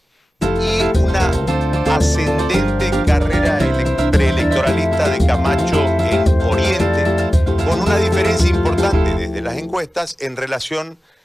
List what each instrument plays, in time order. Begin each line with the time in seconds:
0.41 fingered electric bass F1, nylon-string guitar F3 A3 E4 G4, cavaquinho E4 A4 C5 F5, flute A4, pandeiro, maracas, surdo
0.56 pandeiro, maracas
0.67 cavaquinho E4 A4 C5 F5, pandeiro
0.79 nylon-string guitar A3 E4 G4, cavaquinho E4 A4 C5 F5, pandeiro, maracas
0.94 fingered electric bass F1, nylon-string guitar C3, flute C5, pandeiro, maracas, surdo
1.08 cavaquinho A4 C5 F5, pandeiro, maracas
1.20 nylon-string guitar A3 E4 G4, cavaquinho E4 A4 C5 F5, flute A#4, pandeiro, maracas, surdo
1.32 fingered electric bass C#2, cavaquinho A4 C5 F5, pandeiro, maracas
1.47 fingered electric bass D2, nylon-string guitar D3 C4 F4 A4, cavaquinho F4 A4 C5 D5, flute C5, pandeiro, maracas, surdo
1.61 pandeiro, maracas
1.73 cavaquinho F4 A4 C5 D5, pandeiro
1.85 fingered electric bass D2, nylon-string guitar C4 F4 A4, cavaquinho F4 A4 C5 D5, pandeiro, maracas
2.00 fingered electric bass D2, nylon-string guitar A2, flute D5, pandeiro, maracas, surdo
2.14 cavaquinho A4 C5 D5, pandeiro, maracas
2.26 nylon-string guitar C4 F4 A4, cavaquinho F4 A4 C5 D5, pandeiro, maracas
2.38 cavaquinho A4 C5 D5, pandeiro, maracas
2.53 fingered electric bass G1, nylon-string guitar G2 F3 A#3 D4, cavaquinho G4 A#4 D5 F5, flute C5, pandeiro, maracas, surdo
2.68 pandeiro, maracas
2.79 cavaquinho G4 A#4 D5 F5, pandeiro, maracas
2.92 nylon-string guitar F3 A#3 D4, cavaquinho G4 A#4 D5 F5, pandeiro, maracas
3.07 fingered electric bass G1, nylon-string guitar D3, flute A#4, pandeiro, maracas, surdo
3.20 cavaquinho A#4 D5 F5, pandeiro, maracas
3.32 nylon-string guitar F3 A#3 D4, cavaquinho G4 A#4 D5 F5, flute D5, pandeiro, surdo
3.44 fingered electric bass G2, cavaquinho A#4 D5 F5, pandeiro, maracas
3.59 fingered electric bass C2, nylon-string guitar C3 E3 A#3 D4, cavaquinho E4 A#4 C5 E5, flute D5, pandeiro, maracas, surdo
3.65 flute C5
3.74 pandeiro, maracas
3.85 cavaquinho E4 A#4 C5 E5, pandeiro, maracas
3.98 fingered electric bass C2, nylon-string guitar E3 A#3 D4, cavaquinho E4 A#4 C5 E5, pandeiro, maracas
4.13 fingered electric bass E2, nylon-string guitar G2, flute C5, pandeiro, maracas, surdo
4.26 cavaquinho A#4 C5 E5, pandeiro, maracas
4.38 nylon-string guitar E3 A#3 D4, cavaquinho E4 A#4 C5 E5, flute D5, pandeiro
4.51 cavaquinho A#4 C5 E5, pandeiro, maracas
4.65 fingered electric bass F2, nylon-string guitar F3 A3 E4 G4, cavaquinho E4 A4 C5 F5, flute E5, pandeiro, maracas, surdo
4.81 pandeiro, maracas
4.91 cavaquinho E4 A4 C5 F5, pandeiro
5.04 nylon-string guitar A3 E4 G4, cavaquinho E4 A4 C5 F5, pandeiro, maracas
5.19 fingered electric bass F2, nylon-string guitar C3, flute F5, pandeiro, maracas, surdo
5.33 cavaquinho A4 C5 F5, pandeiro, maracas
5.44 nylon-string guitar A3 E4 G4, cavaquinho E4 A4 C5 F5, pandeiro
5.58 fingered electric bass F3, cavaquinho A4 C5 F5, pandeiro, maracas
5.72 fingered electric bass F2, nylon-string guitar F3 A3 E4 G4, cavaquinho E4 A4 C5 F5, flute E5, pandeiro, maracas, surdo
5.87 pandeiro, maracas
5.99 cavaquinho E4 A4 C5 F5, pandeiro
6.11 fingered electric bass F2, nylon-string guitar A3 E4 G4, cavaquinho E4 A4 C5 F5, pandeiro, maracas
6.26 fingered electric bass F2, nylon-string guitar C3, flute C5, pandeiro, maracas, surdo
6.40 cavaquinho A4 C5 F5, pandeiro, maracas
6.52 nylon-string guitar A3 E4 G4, cavaquinho E4 A4 C5 F5, pandeiro, maracas
6.64 cavaquinho A4 C5 F5, pandeiro, maracas
6.73 flute C#5
6.79 fingered electric bass F2, nylon-string guitar F3 A3 E4 G4, cavaquinho E4 A4 C5 F5, flute D5, pandeiro, maracas, surdo
6.93 pandeiro, maracas
7.05 nylon-string guitar A3 E4 G4, cavaquinho E4 A4 C5 F5, pandeiro
7.18 cavaquinho E4 A4 C5 F5, pandeiro, maracas
7.33 fingered electric bass F2, nylon-string guitar C3, flute C5, pandeiro, maracas, surdo
7.46 nylon-string guitar A3 E4 G4, cavaquinho A4 C5 F5, pandeiro, maracas
7.58 cavaquinho E4 A4 C5 F5, pandeiro, maracas
7.71 fingered electric bass F3, nylon-string guitar A3 E4 G4, cavaquinho A4 C5 F5, pandeiro, maracas
7.86 fingered electric bass F2, nylon-string guitar F3 A3 E4 G4, cavaquinho E4 A4 C5 F5, flute A4, pandeiro, maracas, surdo
8.00 pandeiro, maracas
8.11 nylon-string guitar A3 E4 G4, cavaquinho E4 A4 C5 F5, pandeiro, maracas
8.25 fingered electric bass F2, cavaquinho E4 A4 C5 F5, pandeiro, maracas
8.39 fingered electric bass F2, nylon-string guitar C3, flute F4, pandeiro, maracas, surdo
8.53 nylon-string guitar A3 E4 G4, cavaquinho A4 C5 F5, pandeiro, maracas
8.65 cavaquinho E4 A4 C5 F5, pandeiro
8.77 nylon-string guitar A3 E4 G4, cavaquinho A4 C5 F5, pandeiro, maracas
8.92 fingered electric bass F1, nylon-string guitar F3 A3 E4 G4, cavaquinho E4 A4 C5 F5, flute A4, surdo